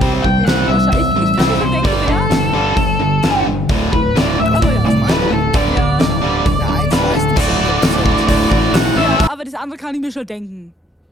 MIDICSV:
0, 0, Header, 1, 7, 480
1, 0, Start_track
1, 0, Tempo, 459067
1, 20, Time_signature, 4, 2, 24, 8
1, 9696, End_track
2, 0, Start_track
2, 0, Title_t, "Lead electric guitar"
2, 0, Program_c, 0, 29
2, 238, Note_on_c, 0, 79, 90
2, 467, Note_off_c, 0, 79, 0
2, 471, Note_on_c, 0, 78, 88
2, 707, Note_off_c, 0, 78, 0
2, 711, Note_on_c, 0, 76, 90
2, 948, Note_off_c, 0, 76, 0
2, 960, Note_on_c, 0, 76, 86
2, 1686, Note_on_c, 0, 72, 83
2, 1713, Note_off_c, 0, 76, 0
2, 1927, Note_off_c, 0, 72, 0
2, 1931, Note_on_c, 0, 74, 89
2, 2168, Note_on_c, 0, 69, 69
2, 2184, Note_off_c, 0, 74, 0
2, 3575, Note_off_c, 0, 69, 0
2, 4102, Note_on_c, 0, 71, 77
2, 4350, Note_off_c, 0, 71, 0
2, 4371, Note_on_c, 0, 74, 91
2, 4594, Note_off_c, 0, 74, 0
2, 4598, Note_on_c, 0, 76, 94
2, 4836, Note_off_c, 0, 76, 0
2, 4840, Note_on_c, 0, 74, 94
2, 5068, Note_off_c, 0, 74, 0
2, 5081, Note_on_c, 0, 74, 89
2, 5320, Note_off_c, 0, 74, 0
2, 5325, Note_on_c, 0, 71, 73
2, 5560, Note_off_c, 0, 71, 0
2, 5564, Note_on_c, 0, 69, 82
2, 5802, Note_off_c, 0, 69, 0
2, 5805, Note_on_c, 0, 74, 81
2, 7194, Note_off_c, 0, 74, 0
2, 7234, Note_on_c, 0, 71, 77
2, 7472, Note_off_c, 0, 71, 0
2, 7476, Note_on_c, 0, 69, 71
2, 7707, Note_on_c, 0, 74, 88
2, 7718, Note_off_c, 0, 69, 0
2, 8623, Note_off_c, 0, 74, 0
2, 8649, Note_on_c, 0, 74, 84
2, 8869, Note_off_c, 0, 74, 0
2, 8882, Note_on_c, 0, 74, 89
2, 9136, Note_on_c, 0, 78, 91
2, 9140, Note_off_c, 0, 74, 0
2, 9380, Note_on_c, 0, 76, 103
2, 9386, Note_off_c, 0, 78, 0
2, 9696, Note_off_c, 0, 76, 0
2, 9696, End_track
3, 0, Start_track
3, 0, Title_t, "Overdriven electric guitar"
3, 0, Program_c, 1, 29
3, 0, Note_on_c, 1, 67, 85
3, 126, Note_off_c, 1, 67, 0
3, 9696, End_track
4, 0, Start_track
4, 0, Title_t, "Distorted electric guitar"
4, 0, Program_c, 2, 30
4, 6, Note_on_c, 2, 48, 73
4, 17, Note_on_c, 2, 55, 77
4, 19, Note_on_c, 2, 60, 86
4, 239, Note_off_c, 2, 48, 0
4, 244, Note_off_c, 2, 55, 0
4, 245, Note_off_c, 2, 60, 0
4, 259, Note_on_c, 2, 48, 63
4, 259, Note_on_c, 2, 55, 69
4, 476, Note_off_c, 2, 48, 0
4, 476, Note_off_c, 2, 55, 0
4, 503, Note_on_c, 2, 48, 68
4, 505, Note_on_c, 2, 55, 86
4, 513, Note_on_c, 2, 60, 81
4, 727, Note_off_c, 2, 48, 0
4, 729, Note_off_c, 2, 55, 0
4, 733, Note_off_c, 2, 60, 0
4, 746, Note_on_c, 2, 48, 63
4, 748, Note_on_c, 2, 55, 65
4, 960, Note_off_c, 2, 48, 0
4, 961, Note_off_c, 2, 55, 0
4, 982, Note_on_c, 2, 48, 62
4, 988, Note_on_c, 2, 55, 77
4, 1198, Note_off_c, 2, 48, 0
4, 1201, Note_off_c, 2, 55, 0
4, 1210, Note_on_c, 2, 48, 58
4, 1212, Note_on_c, 2, 55, 72
4, 1429, Note_off_c, 2, 48, 0
4, 1433, Note_off_c, 2, 55, 0
4, 1442, Note_on_c, 2, 48, 86
4, 1452, Note_on_c, 2, 55, 77
4, 1455, Note_on_c, 2, 60, 89
4, 1667, Note_off_c, 2, 48, 0
4, 1675, Note_off_c, 2, 55, 0
4, 1679, Note_on_c, 2, 48, 61
4, 1684, Note_off_c, 2, 60, 0
4, 1687, Note_on_c, 2, 55, 69
4, 1906, Note_off_c, 2, 48, 0
4, 1910, Note_off_c, 2, 55, 0
4, 1910, Note_on_c, 2, 43, 92
4, 1914, Note_on_c, 2, 50, 93
4, 1925, Note_on_c, 2, 55, 86
4, 2149, Note_off_c, 2, 43, 0
4, 2154, Note_off_c, 2, 50, 0
4, 2159, Note_off_c, 2, 55, 0
4, 2162, Note_on_c, 2, 43, 60
4, 2172, Note_on_c, 2, 50, 63
4, 2388, Note_off_c, 2, 43, 0
4, 2393, Note_off_c, 2, 50, 0
4, 2403, Note_on_c, 2, 43, 72
4, 2407, Note_on_c, 2, 50, 63
4, 2629, Note_off_c, 2, 43, 0
4, 2631, Note_off_c, 2, 50, 0
4, 2640, Note_on_c, 2, 43, 77
4, 2646, Note_on_c, 2, 50, 80
4, 2654, Note_on_c, 2, 55, 95
4, 2864, Note_off_c, 2, 43, 0
4, 2877, Note_off_c, 2, 50, 0
4, 2877, Note_on_c, 2, 43, 61
4, 2884, Note_off_c, 2, 55, 0
4, 2890, Note_on_c, 2, 50, 77
4, 3106, Note_off_c, 2, 43, 0
4, 3112, Note_off_c, 2, 50, 0
4, 3134, Note_on_c, 2, 43, 70
4, 3143, Note_on_c, 2, 50, 73
4, 3355, Note_off_c, 2, 43, 0
4, 3359, Note_off_c, 2, 50, 0
4, 3381, Note_on_c, 2, 43, 76
4, 3385, Note_on_c, 2, 50, 83
4, 3397, Note_on_c, 2, 55, 91
4, 3608, Note_off_c, 2, 43, 0
4, 3610, Note_off_c, 2, 50, 0
4, 3616, Note_off_c, 2, 55, 0
4, 3622, Note_on_c, 2, 43, 64
4, 3622, Note_on_c, 2, 50, 66
4, 3839, Note_off_c, 2, 43, 0
4, 3839, Note_off_c, 2, 50, 0
4, 3862, Note_on_c, 2, 38, 80
4, 3871, Note_on_c, 2, 45, 83
4, 3876, Note_on_c, 2, 50, 88
4, 4082, Note_off_c, 2, 38, 0
4, 4089, Note_off_c, 2, 45, 0
4, 4094, Note_on_c, 2, 38, 60
4, 4096, Note_off_c, 2, 50, 0
4, 4102, Note_on_c, 2, 45, 67
4, 4315, Note_off_c, 2, 38, 0
4, 4319, Note_off_c, 2, 45, 0
4, 4346, Note_on_c, 2, 38, 75
4, 4356, Note_on_c, 2, 45, 80
4, 4364, Note_on_c, 2, 50, 87
4, 4571, Note_off_c, 2, 38, 0
4, 4576, Note_off_c, 2, 45, 0
4, 4580, Note_off_c, 2, 50, 0
4, 4599, Note_on_c, 2, 38, 69
4, 4600, Note_on_c, 2, 45, 65
4, 4808, Note_off_c, 2, 38, 0
4, 4809, Note_off_c, 2, 45, 0
4, 4829, Note_on_c, 2, 38, 65
4, 4837, Note_on_c, 2, 45, 80
4, 5043, Note_off_c, 2, 38, 0
4, 5047, Note_off_c, 2, 45, 0
4, 5064, Note_on_c, 2, 38, 60
4, 5069, Note_on_c, 2, 45, 71
4, 5281, Note_off_c, 2, 38, 0
4, 5283, Note_off_c, 2, 45, 0
4, 5298, Note_on_c, 2, 38, 86
4, 5311, Note_on_c, 2, 45, 94
4, 5312, Note_on_c, 2, 50, 91
4, 5528, Note_off_c, 2, 38, 0
4, 5534, Note_off_c, 2, 45, 0
4, 5534, Note_off_c, 2, 50, 0
4, 5550, Note_on_c, 2, 38, 67
4, 5560, Note_on_c, 2, 45, 67
4, 5764, Note_off_c, 2, 38, 0
4, 5769, Note_off_c, 2, 45, 0
4, 5791, Note_on_c, 2, 43, 83
4, 5797, Note_on_c, 2, 50, 77
4, 5800, Note_on_c, 2, 55, 83
4, 6014, Note_off_c, 2, 43, 0
4, 6017, Note_off_c, 2, 50, 0
4, 6019, Note_off_c, 2, 55, 0
4, 6027, Note_on_c, 2, 43, 62
4, 6035, Note_on_c, 2, 50, 63
4, 6242, Note_off_c, 2, 43, 0
4, 6246, Note_off_c, 2, 50, 0
4, 6266, Note_on_c, 2, 43, 59
4, 6270, Note_on_c, 2, 50, 63
4, 6482, Note_off_c, 2, 43, 0
4, 6484, Note_off_c, 2, 50, 0
4, 6503, Note_on_c, 2, 43, 79
4, 6512, Note_on_c, 2, 50, 85
4, 6523, Note_on_c, 2, 55, 93
4, 6730, Note_off_c, 2, 43, 0
4, 6734, Note_off_c, 2, 50, 0
4, 6740, Note_off_c, 2, 55, 0
4, 6748, Note_on_c, 2, 43, 68
4, 6753, Note_on_c, 2, 50, 70
4, 6963, Note_off_c, 2, 43, 0
4, 6965, Note_off_c, 2, 50, 0
4, 6985, Note_on_c, 2, 43, 69
4, 6988, Note_on_c, 2, 50, 64
4, 7201, Note_off_c, 2, 43, 0
4, 7203, Note_off_c, 2, 50, 0
4, 7232, Note_on_c, 2, 43, 89
4, 7239, Note_on_c, 2, 50, 78
4, 7240, Note_on_c, 2, 55, 90
4, 7449, Note_off_c, 2, 43, 0
4, 7452, Note_off_c, 2, 50, 0
4, 7458, Note_off_c, 2, 55, 0
4, 7462, Note_on_c, 2, 43, 59
4, 7464, Note_on_c, 2, 50, 70
4, 7680, Note_off_c, 2, 43, 0
4, 7681, Note_off_c, 2, 50, 0
4, 7703, Note_on_c, 2, 38, 80
4, 7720, Note_on_c, 2, 45, 88
4, 7725, Note_on_c, 2, 50, 88
4, 7737, Note_on_c, 2, 57, 94
4, 7742, Note_on_c, 2, 66, 97
4, 7939, Note_off_c, 2, 66, 0
4, 7952, Note_on_c, 2, 66, 73
4, 7964, Note_off_c, 2, 57, 0
4, 7966, Note_off_c, 2, 50, 0
4, 7968, Note_on_c, 2, 57, 70
4, 7979, Note_on_c, 2, 50, 60
4, 8172, Note_off_c, 2, 45, 0
4, 8184, Note_off_c, 2, 38, 0
4, 8185, Note_off_c, 2, 50, 0
4, 8185, Note_on_c, 2, 45, 70
4, 8198, Note_on_c, 2, 50, 83
4, 8201, Note_off_c, 2, 66, 0
4, 8205, Note_off_c, 2, 57, 0
4, 8209, Note_on_c, 2, 57, 73
4, 8213, Note_on_c, 2, 66, 80
4, 8872, Note_off_c, 2, 66, 0
4, 8885, Note_on_c, 2, 66, 75
4, 8902, Note_off_c, 2, 50, 0
4, 8902, Note_off_c, 2, 57, 0
4, 8906, Note_on_c, 2, 57, 68
4, 8914, Note_on_c, 2, 50, 55
4, 9128, Note_off_c, 2, 45, 0
4, 9132, Note_off_c, 2, 50, 0
4, 9133, Note_on_c, 2, 38, 95
4, 9140, Note_on_c, 2, 45, 94
4, 9145, Note_on_c, 2, 50, 89
4, 9147, Note_off_c, 2, 57, 0
4, 9148, Note_off_c, 2, 66, 0
4, 9151, Note_on_c, 2, 57, 97
4, 9160, Note_on_c, 2, 66, 92
4, 9363, Note_off_c, 2, 38, 0
4, 9367, Note_off_c, 2, 45, 0
4, 9369, Note_off_c, 2, 50, 0
4, 9371, Note_off_c, 2, 66, 0
4, 9375, Note_on_c, 2, 69, 92
4, 9380, Note_on_c, 2, 64, 81
4, 9381, Note_off_c, 2, 57, 0
4, 9385, Note_on_c, 2, 61, 84
4, 9394, Note_on_c, 2, 52, 78
4, 9394, Note_on_c, 2, 57, 76
4, 9403, Note_on_c, 2, 45, 65
4, 9606, Note_off_c, 2, 45, 0
4, 9607, Note_off_c, 2, 52, 0
4, 9610, Note_on_c, 2, 45, 86
4, 9619, Note_off_c, 2, 61, 0
4, 9619, Note_on_c, 2, 52, 94
4, 9623, Note_off_c, 2, 57, 0
4, 9624, Note_off_c, 2, 64, 0
4, 9627, Note_on_c, 2, 57, 102
4, 9631, Note_on_c, 2, 61, 104
4, 9637, Note_on_c, 2, 64, 94
4, 9639, Note_off_c, 2, 69, 0
4, 9644, Note_on_c, 2, 69, 93
4, 9696, Note_off_c, 2, 45, 0
4, 9696, Note_off_c, 2, 52, 0
4, 9696, Note_off_c, 2, 57, 0
4, 9696, Note_off_c, 2, 61, 0
4, 9696, Note_off_c, 2, 64, 0
4, 9696, Note_off_c, 2, 69, 0
4, 9696, End_track
5, 0, Start_track
5, 0, Title_t, "Distorted electric guitar"
5, 0, Program_c, 3, 30
5, 9359, Note_on_c, 3, 45, 98
5, 9696, Note_off_c, 3, 45, 0
5, 9696, End_track
6, 0, Start_track
6, 0, Title_t, "Fingered electric bass"
6, 0, Program_c, 4, 33
6, 12, Note_on_c, 4, 36, 83
6, 246, Note_off_c, 4, 36, 0
6, 256, Note_on_c, 4, 36, 78
6, 481, Note_off_c, 4, 36, 0
6, 487, Note_on_c, 4, 36, 67
6, 707, Note_off_c, 4, 36, 0
6, 713, Note_on_c, 4, 36, 80
6, 957, Note_off_c, 4, 36, 0
6, 967, Note_on_c, 4, 36, 81
6, 1191, Note_off_c, 4, 36, 0
6, 1198, Note_on_c, 4, 33, 84
6, 1439, Note_off_c, 4, 33, 0
6, 1450, Note_on_c, 4, 36, 76
6, 1686, Note_off_c, 4, 36, 0
6, 1698, Note_on_c, 4, 36, 77
6, 1925, Note_off_c, 4, 36, 0
6, 1931, Note_on_c, 4, 31, 87
6, 2167, Note_off_c, 4, 31, 0
6, 2179, Note_on_c, 4, 31, 73
6, 2406, Note_off_c, 4, 31, 0
6, 2412, Note_on_c, 4, 31, 76
6, 2647, Note_off_c, 4, 31, 0
6, 2656, Note_on_c, 4, 31, 81
6, 2890, Note_off_c, 4, 31, 0
6, 2897, Note_on_c, 4, 31, 90
6, 3361, Note_off_c, 4, 31, 0
6, 3395, Note_on_c, 4, 31, 88
6, 3620, Note_off_c, 4, 31, 0
6, 3630, Note_on_c, 4, 31, 80
6, 3858, Note_off_c, 4, 31, 0
6, 3862, Note_on_c, 4, 26, 90
6, 4093, Note_off_c, 4, 26, 0
6, 4112, Note_on_c, 4, 26, 84
6, 4338, Note_off_c, 4, 26, 0
6, 4367, Note_on_c, 4, 26, 75
6, 4586, Note_off_c, 4, 26, 0
6, 4606, Note_on_c, 4, 26, 87
6, 4826, Note_off_c, 4, 26, 0
6, 4835, Note_on_c, 4, 26, 90
6, 5060, Note_off_c, 4, 26, 0
6, 5077, Note_on_c, 4, 36, 86
6, 5302, Note_off_c, 4, 36, 0
6, 5318, Note_on_c, 4, 26, 82
6, 5542, Note_off_c, 4, 26, 0
6, 5548, Note_on_c, 4, 26, 75
6, 5777, Note_off_c, 4, 26, 0
6, 5796, Note_on_c, 4, 26, 83
6, 6021, Note_off_c, 4, 26, 0
6, 6035, Note_on_c, 4, 26, 77
6, 6261, Note_off_c, 4, 26, 0
6, 6285, Note_on_c, 4, 26, 72
6, 6506, Note_off_c, 4, 26, 0
6, 6522, Note_on_c, 4, 26, 79
6, 6745, Note_off_c, 4, 26, 0
6, 6753, Note_on_c, 4, 26, 86
6, 7210, Note_off_c, 4, 26, 0
6, 7235, Note_on_c, 4, 26, 80
6, 7460, Note_off_c, 4, 26, 0
6, 7476, Note_on_c, 4, 26, 74
6, 7697, Note_off_c, 4, 26, 0
6, 7703, Note_on_c, 4, 26, 91
6, 7873, Note_off_c, 4, 26, 0
6, 7959, Note_on_c, 4, 26, 85
6, 8123, Note_off_c, 4, 26, 0
6, 8184, Note_on_c, 4, 26, 74
6, 8521, Note_off_c, 4, 26, 0
6, 8669, Note_on_c, 4, 26, 96
6, 8836, Note_off_c, 4, 26, 0
6, 8902, Note_on_c, 4, 33, 94
6, 9071, Note_off_c, 4, 33, 0
6, 9124, Note_on_c, 4, 35, 89
6, 9299, Note_off_c, 4, 35, 0
6, 9371, Note_on_c, 4, 33, 93
6, 9544, Note_off_c, 4, 33, 0
6, 9623, Note_on_c, 4, 33, 98
6, 9696, Note_off_c, 4, 33, 0
6, 9696, End_track
7, 0, Start_track
7, 0, Title_t, "Drums"
7, 14, Note_on_c, 9, 46, 45
7, 15, Note_on_c, 9, 36, 97
7, 118, Note_off_c, 9, 46, 0
7, 120, Note_off_c, 9, 36, 0
7, 255, Note_on_c, 9, 36, 71
7, 360, Note_off_c, 9, 36, 0
7, 488, Note_on_c, 9, 46, 45
7, 498, Note_on_c, 9, 38, 91
7, 592, Note_off_c, 9, 46, 0
7, 603, Note_off_c, 9, 38, 0
7, 961, Note_on_c, 9, 46, 49
7, 971, Note_on_c, 9, 36, 102
7, 1065, Note_off_c, 9, 46, 0
7, 1076, Note_off_c, 9, 36, 0
7, 1456, Note_on_c, 9, 46, 48
7, 1466, Note_on_c, 9, 38, 103
7, 1560, Note_off_c, 9, 46, 0
7, 1571, Note_off_c, 9, 38, 0
7, 1929, Note_on_c, 9, 46, 47
7, 1933, Note_on_c, 9, 36, 101
7, 2034, Note_off_c, 9, 46, 0
7, 2038, Note_off_c, 9, 36, 0
7, 2175, Note_on_c, 9, 36, 69
7, 2279, Note_off_c, 9, 36, 0
7, 2415, Note_on_c, 9, 46, 50
7, 2426, Note_on_c, 9, 38, 90
7, 2520, Note_off_c, 9, 46, 0
7, 2530, Note_off_c, 9, 38, 0
7, 2895, Note_on_c, 9, 36, 90
7, 2895, Note_on_c, 9, 46, 45
7, 2999, Note_off_c, 9, 36, 0
7, 3000, Note_off_c, 9, 46, 0
7, 3375, Note_on_c, 9, 46, 45
7, 3385, Note_on_c, 9, 38, 95
7, 3479, Note_off_c, 9, 46, 0
7, 3490, Note_off_c, 9, 38, 0
7, 3859, Note_on_c, 9, 46, 43
7, 3863, Note_on_c, 9, 36, 100
7, 3964, Note_off_c, 9, 46, 0
7, 3968, Note_off_c, 9, 36, 0
7, 4108, Note_on_c, 9, 36, 76
7, 4213, Note_off_c, 9, 36, 0
7, 4353, Note_on_c, 9, 46, 44
7, 4364, Note_on_c, 9, 38, 99
7, 4458, Note_off_c, 9, 46, 0
7, 4468, Note_off_c, 9, 38, 0
7, 4834, Note_on_c, 9, 36, 102
7, 4834, Note_on_c, 9, 46, 44
7, 4938, Note_off_c, 9, 46, 0
7, 4939, Note_off_c, 9, 36, 0
7, 5317, Note_on_c, 9, 46, 49
7, 5327, Note_on_c, 9, 38, 108
7, 5421, Note_off_c, 9, 46, 0
7, 5432, Note_off_c, 9, 38, 0
7, 5788, Note_on_c, 9, 46, 51
7, 5795, Note_on_c, 9, 36, 104
7, 5893, Note_off_c, 9, 46, 0
7, 5899, Note_off_c, 9, 36, 0
7, 6034, Note_on_c, 9, 36, 76
7, 6139, Note_off_c, 9, 36, 0
7, 6273, Note_on_c, 9, 46, 48
7, 6283, Note_on_c, 9, 38, 96
7, 6377, Note_off_c, 9, 46, 0
7, 6388, Note_off_c, 9, 38, 0
7, 6754, Note_on_c, 9, 36, 97
7, 6755, Note_on_c, 9, 46, 46
7, 6858, Note_off_c, 9, 36, 0
7, 6860, Note_off_c, 9, 46, 0
7, 7233, Note_on_c, 9, 46, 46
7, 7244, Note_on_c, 9, 38, 107
7, 7338, Note_off_c, 9, 46, 0
7, 7348, Note_off_c, 9, 38, 0
7, 7700, Note_on_c, 9, 49, 113
7, 7705, Note_on_c, 9, 36, 115
7, 7805, Note_off_c, 9, 49, 0
7, 7810, Note_off_c, 9, 36, 0
7, 8178, Note_on_c, 9, 46, 56
7, 8180, Note_on_c, 9, 54, 112
7, 8189, Note_on_c, 9, 38, 105
7, 8283, Note_off_c, 9, 46, 0
7, 8284, Note_off_c, 9, 54, 0
7, 8293, Note_off_c, 9, 38, 0
7, 8424, Note_on_c, 9, 36, 87
7, 8528, Note_off_c, 9, 36, 0
7, 8561, Note_on_c, 9, 38, 33
7, 8664, Note_on_c, 9, 36, 78
7, 8665, Note_on_c, 9, 46, 60
7, 8666, Note_off_c, 9, 38, 0
7, 8768, Note_off_c, 9, 36, 0
7, 8770, Note_off_c, 9, 46, 0
7, 8903, Note_on_c, 9, 36, 84
7, 9008, Note_off_c, 9, 36, 0
7, 9135, Note_on_c, 9, 54, 101
7, 9142, Note_on_c, 9, 46, 61
7, 9152, Note_on_c, 9, 38, 113
7, 9240, Note_off_c, 9, 54, 0
7, 9246, Note_off_c, 9, 46, 0
7, 9257, Note_off_c, 9, 38, 0
7, 9620, Note_on_c, 9, 36, 111
7, 9622, Note_on_c, 9, 46, 64
7, 9696, Note_off_c, 9, 36, 0
7, 9696, Note_off_c, 9, 46, 0
7, 9696, End_track
0, 0, End_of_file